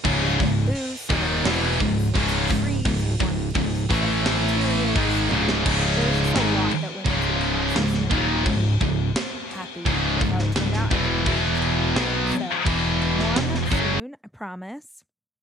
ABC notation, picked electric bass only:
X:1
M:4/4
L:1/8
Q:1/4=86
K:C#m
V:1 name="Picked electric bass" clef=bass
C,,, C,,, z D,,, E,,, C,,, C,,, C,,, | C,,, C,,, C,,, A,,,3 G,,, C,,, | C,,,2 G,,, z C,,,2 C,,, D,,, | C,,, C,,, z2 C,,, C,,, C,,, E,,, |
E,,,2 B,,, z E,,,2 E,,, F,,, |]